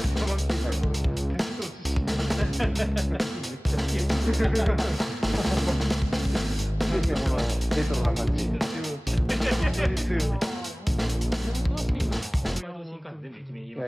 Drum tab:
HH |x-xxoxx-x-x-x-x-|x-x-x-x-x-x-x-x-|x-xxoxx-x-o-x-oo|oox-x-o-o-x-x-x-|
SD |-o--o-------o---|--ooo-------o---|-o--o-----o-o-oo|ooooo-o-o---o--o|
BD |o------o-o------|-o---o-o--------|o------o-o------|-----o-o------o-|

HH |x-xxoxx-x-x-x-x-|x-x-x-x-x-x-x-x-|x-xxoxx-x-x-xx-x|
SD |-o--o-------o---|--ooo-------o---|-o--o------o--o-|
BD |o------o-o------|-o---o-o--------|o------o-oo--o--|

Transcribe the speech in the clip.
山木さんの鉄道知識が、うちめっちゃ好きですもん。いいですね、このレトロな感じ。あ。ああ、山木くん何でも詳しいな東海道新幹線全部駅名言いや。